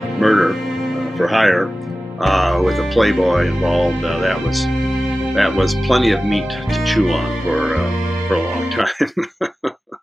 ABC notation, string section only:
X:1
M:6/8
L:1/8
Q:3/8=54
K:Cm
V:1 name="String section"
[D,B,C]6 | [E,cg]6- | [E,cg]6 | [Bdc']6 |]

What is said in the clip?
murder uh, for hire uh, with a playboy involved uh, that was that was plenty of meat to chew on for uh, for a long time.